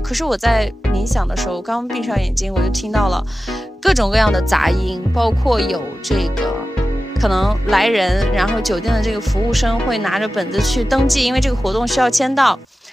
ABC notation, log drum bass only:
X:1
M:4/4
L:1/16
Q:1/4=114
K:Elyd
V:1 name="Log drum bass" clef=bass
E,,,3 G,,,2 z F,,,2 E,,,3 z4 z | E,,,3 G,,,2 z F,,,2 E,,,3 z2 E,,,2 F,,, | B,,,3 A,,,2 z D,,2 B,,,3 z3 F,,,2- | F,,,2 z E,,,2 z G,,,2 F,,,3 z2 F,,, E,,,2- |
E,,,3 G,,,2 z F,,,2 E,,,3 z4 z | E,,,3 G,,,2 z F,,,2 E,,,3 z4 z |]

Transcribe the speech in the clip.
可是我在冥想的时候，刚闭上眼睛，我就听到了各种各样的杂音，包括有这个可能来人，然后酒店的这个服务生会拿着本子去登记，因为这个活动需要签到。